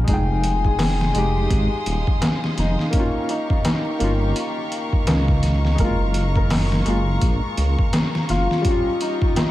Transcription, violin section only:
0.08 2.91 G#3 medium
0.08 8.61 F5 medium
0.08 2.91 C6 medium
0.08 2.91 D#6 medium
2.94 5.76 G4 medium
2.94 9.51 A#5 medium
2.94 9.51 C#6 medium
8.64 9.51 G4 medium
8.64 9.51 D#5 medium

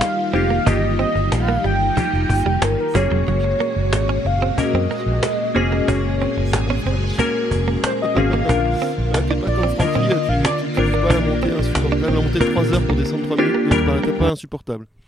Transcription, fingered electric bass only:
0.33 0.58 F1 medium
0.67 1.03 G1 medium
1.15 1.28 G1 medium
1.32 1.56 A#1 loud
1.64 1.89 G1 medium
2.13 2.26 F1 medium
2.30 2.42 G1 medium
2.46 2.58 F1 medium
2.62 2.74 G1 medium
2.95 3.07 F#1 loud
3.11 3.23 F1 medium
3.28 3.52 F#1 loud
3.76 3.92 F#1 loud
3.92 4.17 G#1 medium
4.25 4.50 F#1 medium
4.58 muted fingered electric bass stroke soft
4.74 4.86 F#2 medium
5.06 5.19 A#1 medium
5.55 5.80 F1 medium
5.88 6.25 F#1 loud
6.37 6.53 F#1 medium
6.53 6.78 G#1 medium
6.86 7.10 F#1 loud
7.51 7.76 F1 medium
8.16 8.41 G#1 medium
8.49 8.74 A#1 loud
8.98 9.14 A#1 loud
9.14 9.39 C2 medium
9.47 9.71 A#1 medium
9.80 muted fingered electric bass stroke soft
9.96 10.08 A#2 medium
10.29 10.41 A#1 medium
10.78 11.10 G#1 loud
11.10 11.47 A#1 loud
11.59 11.71 A#1 medium
11.76 12.00 C2 loud
12.08 12.33 A#1 loud
12.57 12.69 A#2 loud
12.73 12.85 A#1 medium
12.90 13.02 C2 medium
13.71 13.95 D#2 loud
14.20 14.30 D#2 loud

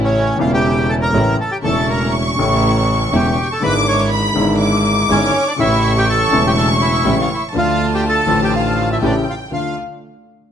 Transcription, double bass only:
0.00 0.35 A1 loud
0.40 1.10 E1 loud
1.13 1.34 A1 medium
1.64 2.34 E1 loud
2.37 3.08 A1 loud
3.12 3.33 E1 loud
3.62 4.32 G#1 loud
4.35 5.05 G#1 loud
5.08 5.29 G#1 loud
5.59 6.28 A1 loud
6.32 7.01 E1 loud
7.04 7.25 A1 loud
7.53 8.23 D2 loud
8.26 8.98 A1 loud
9.01 9.22 A1 loud
9.51 9.72 D2 medium

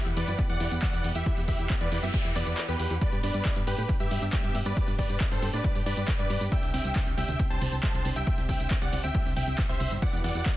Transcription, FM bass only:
0.06 0.13 E2 medium
0.17 0.24 E2 loud
0.28 0.35 F#2 loud
0.50 0.57 E2 medium
0.61 0.68 E2 loud
0.72 0.79 E2 medium
0.93 1.00 E2 medium
1.04 1.11 E2 loud
1.15 1.22 E2 medium
1.37 1.44 E2 medium
1.48 1.55 E2 loud
1.59 1.66 E2 medium
1.81 1.88 E2 medium
1.92 1.99 E2 loud
2.03 2.10 F#2 medium
2.25 2.32 E2 medium
2.36 2.43 E2 loud
2.47 2.54 E2 medium
2.69 2.76 E2 medium
2.80 2.87 E2 loud
2.90 2.97 E2 medium
3.12 3.19 G2 medium
3.23 3.30 G2 loud
3.34 3.41 G2 medium
3.56 3.63 G2 medium
3.67 3.74 G2 loud
3.78 3.85 A2 loud
4.00 4.07 G2 medium
4.11 4.18 G2 loud
4.22 4.29 G2 medium
4.44 4.51 G2 medium
4.55 4.62 G2 loud
4.66 4.73 G2 medium
4.88 4.95 G2 medium
4.99 5.06 G2 loud
5.10 5.17 G2 medium
5.31 5.38 G2 medium
5.42 5.49 G2 loud
5.53 5.60 A2 medium
5.75 5.82 G2 medium
5.86 5.93 G2 loud
5.97 6.04 G2 medium
6.19 6.26 G2 medium
6.30 6.37 G2 loud
6.41 6.48 G2 medium
6.63 6.70 C2 medium
6.74 6.81 C2 loud
6.85 6.92 C2 medium
7.07 7.14 C2 medium
7.18 7.25 C2 loud
7.29 7.35 D2 loud
7.50 7.57 C2 medium
7.61 7.68 C2 loud
7.72 7.79 C2 medium
7.94 8.01 C2 medium
8.05 8.12 C2 loud
8.16 8.23 C2 medium
8.38 8.45 C2 medium
8.49 8.56 C2 loud
8.60 8.67 C2 medium
8.82 8.89 C2 medium
8.93 9.00 C2 loud
9.04 9.11 D2 loud
9.26 9.33 C2 medium
9.37 9.44 C2 loud
9.47 9.54 C2 medium
9.69 9.76 C2 medium
9.80 9.87 C2 loud
9.91 9.98 G1 medium
10.13 10.20 E2 medium
10.24 10.31 E2 loud
10.35 10.42 E2 medium

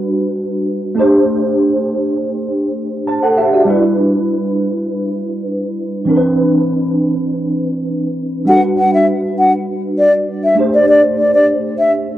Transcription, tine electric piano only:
0.00 0.92 G3 medium
0.00 0.93 D4 medium
0.00 0.94 F#4 medium
0.00 0.98 B4 medium
0.95 3.32 A3 medium
0.95 3.33 D4 medium
0.95 3.04 G4 medium
1.00 3.05 C5 medium
3.07 3.22 C5 medium
3.07 3.22 A5 medium
3.23 3.37 A4 medium
3.23 3.37 F#5 medium
3.37 3.52 G4 medium
3.37 3.52 E5 medium
3.53 3.82 F#4 medium
3.53 3.81 D5 medium
3.65 6.02 G3 medium
3.65 6.03 D4 medium
3.65 6.04 E4 medium
3.70 6.05 B4 medium
6.05 8.42 E3 medium
6.05 8.43 C4 medium
6.05 8.44 D4 medium
6.10 6.16 A#4 medium
6.17 8.48 B4 medium
8.45 10.52 G3 medium
8.45 10.53 D4 medium
8.45 10.54 F#4 medium
8.50 8.55 A4 medium
8.56 10.58 B4 medium
10.55 12.18 A3 medium
10.55 12.18 D4 medium
10.55 12.18 G4 medium
10.60 12.18 C5 medium

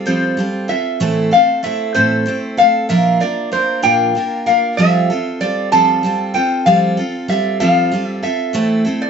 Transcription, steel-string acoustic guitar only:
0.06 0.38 F3 soft
0.06 0.36 G3 soft
0.06 0.37 C4 soft
0.06 0.38 F4 medium
0.06 0.37 A4 soft
0.37 0.69 G3 soft
0.37 0.69 C4 soft
0.37 0.68 F4 soft
0.37 0.67 A4 soft
0.68 1.00 C4 soft
0.68 1.01 F4 soft
0.68 1.00 A4 soft
1.00 1.32 A2 medium
1.00 1.32 E3 medium
1.00 1.32 A3 medium
1.00 1.32 C4 medium
1.00 1.32 E4 medium
1.00 1.30 A4 medium
1.31 1.61 A3 soft
1.31 1.63 C4 soft
1.31 1.63 A4 soft
1.63 1.95 A3 soft
1.63 1.94 C4 soft
1.63 1.94 E4 soft
1.63 1.93 A4 soft
1.94 2.27 A2 soft
1.94 2.27 E3 soft
1.94 2.24 A3 soft
1.94 2.26 C4 medium
1.94 2.26 E4 soft
1.94 2.26 A4 medium
2.26 2.57 A3 soft
2.26 2.58 C4 soft
2.26 2.59 E4 soft
2.26 2.56 A4 soft
2.57 2.89 A3 soft
2.57 2.90 C4 soft
2.57 2.89 A4 soft
2.89 3.20 A#2 medium
2.89 3.21 F3 medium
2.89 3.21 A#3 medium
2.89 3.21 D4 medium
2.89 3.20 F4 medium
2.89 3.19 A#4 medium
3.20 3.50 A#3 soft
3.20 3.51 D4 soft
3.20 3.52 F4 soft
3.20 3.52 A#4 soft
3.52 3.83 A#3 soft
3.52 3.82 D4 soft
3.52 3.82 F4 soft
3.52 3.81 A#4 soft
3.83 4.16 A#2 soft
3.83 4.15 F3 soft
3.83 4.14 A#3 soft
3.83 4.15 D4 soft
3.83 4.15 F4 medium
3.83 4.14 A#4 soft
4.15 4.46 A#3 soft
4.15 4.47 D4 soft
4.15 4.46 F4 soft
4.15 4.45 A#4 soft
4.46 4.78 A#3 soft
4.46 4.79 D4 soft
4.46 4.78 F4 soft
4.46 4.78 A#4 soft
4.78 5.09 F3 medium
4.78 5.10 G3 medium
4.78 5.10 C4 medium
4.78 5.10 F4 medium
4.78 5.09 A4 medium
5.10 5.40 C4 soft
5.10 5.42 F4 soft
5.10 5.41 A4 soft
5.41 5.72 G3 soft
5.41 5.72 C4 soft
5.41 5.71 F4 soft
5.41 5.71 A4 soft
5.72 6.04 F3 soft
5.72 6.02 G3 soft
5.72 6.03 C4 soft
5.72 6.03 F4 soft
5.72 6.03 A4 soft
6.03 6.35 G3 soft
6.03 6.35 C4 soft
6.03 6.34 F4 soft
6.03 6.33 A4 medium
6.34 6.66 C4 soft
6.34 6.66 F4 soft
6.34 6.66 A4 soft
6.66 6.97 F3 medium
6.66 6.98 G3 medium
6.66 6.98 C4 medium
6.66 6.98 F4 medium
6.66 6.96 A4 medium
6.97 7.29 C4 soft
6.97 7.30 F4 soft
6.97 7.29 A4 soft
7.28 7.60 G3 soft
7.28 7.60 C4 soft
7.28 7.60 F4 soft
7.28 7.59 A4 medium
7.60 7.93 F3 soft
7.60 7.90 G3 soft
7.60 7.91 C4 soft
7.60 7.92 F4 medium
7.60 7.91 A4 medium
7.91 8.23 G3 soft
7.91 8.23 C4 soft
7.91 8.23 F4 soft
7.91 8.21 A4 soft
8.23 8.53 C4 soft
8.23 8.54 F4 soft
8.23 8.54 A4 soft
8.53 8.85 A2 medium
8.53 8.85 E3 medium
8.53 8.86 A3 medium
8.53 8.86 C4 medium
8.53 8.85 E4 medium
8.53 8.83 A4 medium
8.85 9.10 A3 soft
8.85 9.10 C4 soft
8.85 9.10 E4 soft
8.85 9.10 A4 soft

